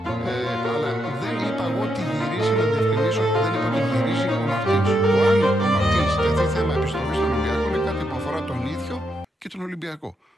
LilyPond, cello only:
\new Staff \with { instrumentName = "Cello" } { \clef bass \time 3/4 \key bes \minor \tempo 4 = 156 bes,4 bes,4 bes,4 | bes,4 bes,4 bes,4 | a,4 a,4 a,4 | bes,4 bes,4 bes,4 |
\key c \dorian g,4 g,4 g,4 | ees,4 ees,4 ees,4 | d,2 ees,4 | f,2~ f,8 r8 | }